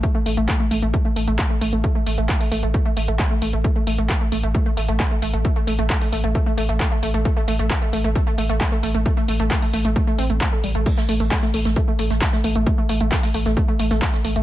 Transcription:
<<
  \new Staff \with { instrumentName = "Synth arpeggio sound" } { \time 4/4 \key c \major \tempo 4 = 133 a16 a16 a16 a16 a16 a16 a16 a16 a16 a16 a16 a16 a16 a16 a16 a16 | a16 a16 a16 a16 a16 a16 a16 a16 a16 a16 a16 a16 a16 a16 a16 a16 | a16 a16 a16 a16 a16 a16 a16 a16 a16 a16 a16 a16 a16 a16 a16 a16 | a16 a16 a16 a16 a16 a16 a16 a16 a16 a16 a16 a16 a16 a16 a16 a16 |
a16 a16 a16 a16 a16 a16 a16 a16 a16 a16 a16 a16 a16 a16 a16 a16 | a16 a16 a16 a16 a16 a16 a16 a16 a16 a16 c'16 a16 a16 a'16 g16 a16 | a16 a16 a16 a16 a16 a16 a16 a16 a16 a16 a16 a16 a16 a16 a16 a16 | a16 a16 a16 a16 a16 a16 a16 a16 a16 a16 a16 a16 a16 a16 a16 a16 | }
  \new Staff \with { instrumentName = "Sub bass" } { \clef bass \time 4/4 \key c \major r8 a,,16 a,,16 r8 a,,16 a,,16 r8 a,,16 a,,16 r8 a,,16 a,,16 | r8 a,,16 a,,16 r8 a,,16 a,,16 r8 a,,16 a,,16 r8 a,,16 a,,16 | r8 a,,16 a,,16 r8 a,,16 a,,16 r8 a,,16 a,,16 r8 a,,16 a,,16 | r8 a,,16 a,,16 r8 a,,16 a,,16 r8 a,,16 a,,16 r8 a,,16 a,,16 |
r8 a,,16 a,,16 r8 a,,16 a,,16 r8 a,,16 a,,16 r8 a,,16 a,,16 | r8 a,,16 a,,16 r8 a,,16 a,,16 r8 a,,16 a,,16 r8 a,,16 a,,16 | r8 a,,16 a,,16 r8 a,,16 a,,16 r8 a,,16 a,,16 r8 a,,16 a,,16 | r8 a,,16 a,,16 r8 a,,16 a,,16 r8 a,,16 a,,16 r8 a,,16 a,,16 | }
  \new DrumStaff \with { instrumentName = "Drums" } \drummode { \time 4/4 <hh bd>8 hho16 hh16 <hc hh bd>8 hho16 hh16 <hh bd>8 hho16 hh16 <hc hh bd>8 hho16 hh16 | <hh bd>8 hho16 hh16 <hc hh bd>16 hho16 hho16 hh16 <hh bd>8 hho16 hh16 <hc hh bd>8 hho16 hh16 | <hh bd>8 hho16 hh16 <hc hh bd>8 hho16 hh16 <hh bd>8 hho16 hh16 <hc hh bd>8 hho16 hh16 | <hh bd>8 hho16 hh16 <hc hh bd>16 hho16 hho16 hh16 <hh bd>8 hho16 hh16 <hc hh bd>8 hho16 hh16 |
<hh bd>8 hho16 hh16 <hc hh bd>8 hho16 hh16 <hh bd>8 hho16 hh16 <hc hh bd>8 hho16 hh16 | <hh bd>8 hho16 hh16 <hc hh bd>16 hho16 hho16 hh16 <hh bd>8 hho16 hh16 <hc hh bd>8 hho16 hh16 | <cymc hh bd>16 sn16 <hh hho>16 hh16 <hc hh bd sn>16 sn16 hho16 <hh sn>16 <hh bd>8 <hh hho>16 <hh sn>16 <hc hh bd sn>16 sn16 <hh hho>16 hh16 | <hh bd>8 <hh hho>16 hh16 <hc hh bd sn>16 <hho sn>16 <hh hho>16 <hh sn>16 <hh bd>16 hh16 <hh hho>16 <hh sn>16 <hc hh bd sn>16 sn16 <hh hho>16 hh16 | }
>>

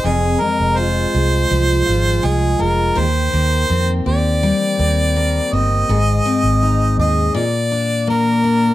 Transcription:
<<
  \new Staff \with { instrumentName = "Harmonica" } { \time 4/4 \key f \dorian \tempo 4 = 82 aes'8 bes'8 c''2 aes'8 bes'8 | c''4. d''2 ees''8~ | ees''4. ees''8 d''4 bes'4 | }
  \new Staff \with { instrumentName = "Steel-string acoustic guitar" } { \time 4/4 \key f \dorian <f, aes'>8 aes8 f'8 aes'8 f8 f'8 aes8 f'8 | <ees g'>8 bes8 c'8 g'8 g8 c'8 bes8 c'8 | <aes, aes'>8 c'8 ees'8 aes'8 bes,8 d'8 bes8 d'8 | }
  \new Staff \with { instrumentName = "Fingered electric bass" } { \clef bass \time 4/4 \key f \dorian f,,8 r16 f,,8. c,8 c,8 aes,,8 c,8 f,,8 | ees,8 ees,8 f,8 ees,8. r16 ees,4 g,,8 | aes,,8 r16 aes,,8. ees,8 r2 | }
>>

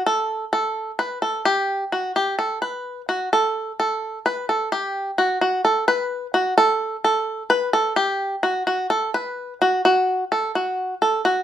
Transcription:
\new Staff \with { instrumentName = "Five-string banjo" } { \time 7/8 \key fis \phrygian \tempo 4 = 129 a'4 a'4 b'8 a'8 g'8~ | g'8 fis'8 g'8 a'8 b'4 fis'8 | a'4 a'4 b'8 a'8 g'8~ | g'8 fis'8 fis'8 a'8 b'4 fis'8 |
a'4 a'4 b'8 a'8 g'8~ | g'8 fis'8 fis'8 a'8 b'4 fis'8 | fis'4 a'8 fis'4 a'8 fis'8 | }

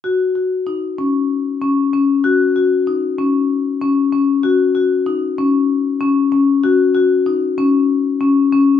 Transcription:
\new Staff \with { instrumentName = "Marimba" } { \time 7/8 \key ges \major \tempo 4 = 96 ges'8 ges'8 ees'8 des'4 des'8 des'8 | ges'8 ges'8 ees'8 des'4 des'8 des'8 | ges'8 ges'8 ees'8 des'4 des'8 des'8 | ges'8 ges'8 ees'8 des'4 des'8 des'8 | }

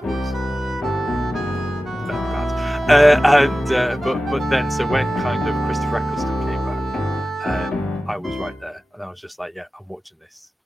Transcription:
<<
  \new Staff \with { instrumentName = "Bandoneon" } { \time 4/4 \key c \major \tempo 4 = 117 <g' g''>8 <b' b''>4 <a' a''>4 <aes' aes''>4 <fis' fis''>8 | <e' e''>2. <e' e''>8 <g' g''>16 <f' f''>16~ | <f' f''>16 <g' g''>16 <a' a''>2.~ <a' a''>8~ | <a' a''>2. r4 |
c'''8 r2. r8 | }
  \new Staff \with { instrumentName = "Grand piano" } { \clef bass \time 4/4 \key c \major << { <c, c e g c' g'>4. <g,, g, e g c' g'>8 <b,, b, dis a b fis'>8 <fis,, fis, dis a b fis'>4. | <b,, b, e g b g'>4. <b,, b, e g b g'>8 <c, c e a c' a'>8 <c, c e a c' a'>4. | <d, d f a d' a'>4. <a,, a, f a d' a'>8 <g,, g, f b d' g'>8 <d, d f b d' g'>4. | <c, c e c' d' g'>4. <g,, g, e c' d' g'>8 r8 <c, c e c' d' g'>8 <g,, g, f b d' g'>8 r8 |
<c, c' d' e'>8 r2. r8 | } \\ { r2. r8 r32 aes,,32 a,,32 bes,,32 | r2. r8 r32 b,,32 c,32 des,32 | r1 | r1 |
r1 | } >> }
  \new Staff \with { instrumentName = "Double bass" } { \clef bass \time 4/4 \key c \major c,4. g,,8 b,,8 fis,,4 a,,8 | b,,4. b,,8 c,8 c,4 c,8 | d,4. a,,8 g,,8 d,4. | c,4. g,,8 r8 c,8 g,,8 r8 |
c,8 r2. r8 | }
>>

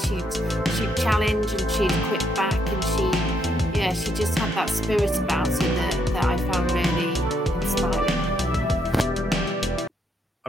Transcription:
<<
  \new Staff \with { instrumentName = "Analog polysynth" } { \time 4/4 \key a \dorian \tempo 4 = 97 r1 | r1 | d''8. c''16 b'4 b'8 c''8 b'8 a'8 | b'8. d''8. e''4 r4. | }
  \new Staff \with { instrumentName = "Analog synth pad" } { \time 4/4 \key a \dorian << { <c' c''>1~ | <c' c''>1 | <b, d''>1~ | <b, d''>1 | } \\ { <e a a'>1~ | <e a a'>1 | <d fis fis'>1 | <e g g'>1 | } >> }
  \new Staff \with { instrumentName = "Synth arpeggio sound" } { \time 4/4 \key a \dorian r1 | r1 | d16 fis16 b16 d'16 b16 fis16 d16 fis16 b16 d'16 b16 fis16 d16 fis16 b16 d'16 | e16 g16 b16 e'16 b16 g16 e16 g16 b16 e'16 b16 g16 e16 g16 b16 e'16 | }
  \new Staff \with { instrumentName = "Detuned saw bass" } { \clef bass \time 4/4 \key a \dorian a,,8 a,,8 a,,8 e,8 a,,8 a,,16 a,,16 a,,16 r16 a,,16 r16 | a,,8 a,,8 a,,8 e,8 a,,8 a,,16 e,16 a,,16 r16 a,,8 | b,,8 b,,8 b,,8 fis,,8 b,,8 b,,16 b,,16 b,,16 r16 b,,16 r16 | e,,8 e,,8 e,,8 b,,8 e,,8 e,,16 e,,16 e,,16 r16 e,,16 r16 | }
  \new DrumStaff \with { instrumentName = "Drums" } \drummode { \time 4/4 <hh bd>16 hh16 hh16 hh16 <hh sn>16 hh16 hh16 <hh bd>16 <hh bd>16 hh16 hh16 hh16 <hh sn>16 hh16 hh16 hh16 | <hh bd>16 <hh sn>16 hh16 hh16 <hh sn>16 hh16 hh16 <hh bd>16 <hh bd>16 hh16 hh16 hh16 <hh sn>16 hh16 hh16 hh16 | <hh bd>16 hh16 hh16 hh16 <hh sn>16 hh16 hh16 <hh bd>16 <hh bd>16 hh16 hh16 hh16 <hh sn>16 hh16 hh16 hh16 | <hh bd>16 <hh sn>16 hh16 hh16 <hh sn>16 hh16 hh16 <hh bd>16 <hh bd>16 hh16 hh16 hh16 <hh sn>16 hh16 hh16 hh16 | }
>>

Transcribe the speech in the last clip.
she'd she'd challenge and she'd quit back and she yeah she just had that spirit about her that that I found really inspiring. Um, I